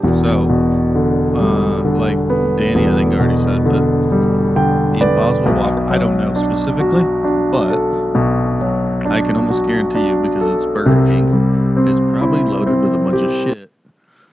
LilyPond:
\new Staff \with { instrumentName = "Grand piano" } { \clef bass \time 6/8 \key e \minor \tempo 4. = 44 <e,, e,>8 b,8 d8 g8 d8 b8 | <e,, e,>8 b,8 d8 g8 <d g''>8 <b d''>8 | <b,, b,>8 fis8 d'8 fis'8 d'8 a'8 | <b,, b,>8 fis8 d'8 fis'8 d'8 a'8 |
<c, c>8 g8 c'8 e'8 c'8 g'8 | }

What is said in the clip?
So, uh, like Danny, I think already said, but the Impossible Whopper, I don't know specifically, but I can almost guarantee you because it's Burger King, is probably loaded with a bunch of shit